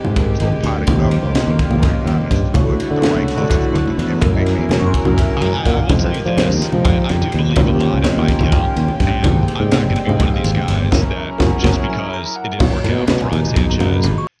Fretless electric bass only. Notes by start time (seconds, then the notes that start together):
0.05 G#2
0.40 G#1
0.63 D2
0.87 D#2
1.23 C#2
1.47 D#2
1.71 D#2
1.94 muted fretless electric bass stroke
2.05 D#2
2.31 G2
2.42 muted fretless electric bass stroke
2.55 D2
2.91 D3
3.15 C#2
3.38 D3
3.75 D2
3.98 E2
4.22 F#2
4.58 E2
4.81 F#2
5.06 F#2
5.30 muted fretless electric bass stroke
5.41 F#2
5.66 A#2
5.78 muted fretless electric bass stroke
5.90 F2
6.14 muted fretless electric bass stroke
6.26 F3
6.49 D#2
6.73 F3
7.10 F2
7.34 D#2
7.57 D#2
7.94 C#2
8.17 D#2
8.41 D#2
8.64 muted fretless electric bass stroke
8.76 D#2
9.00 G2
9.13 muted fretless electric bass stroke
9.24 G#1
9.48 muted fretless electric bass stroke
9.60 G#2
9.84 G1
10.07 G#2
10.44 G#1
10.68 G1
10.93 F#1
11.40 F#1
11.64 F#1
12.60 B1
12.73 muted fretless electric bass stroke
12.84 B2
13.08 B2
13.32 D#2
13.44 muted fretless electric bass stroke
13.56 B1
13.79 F#2
14.04 G#1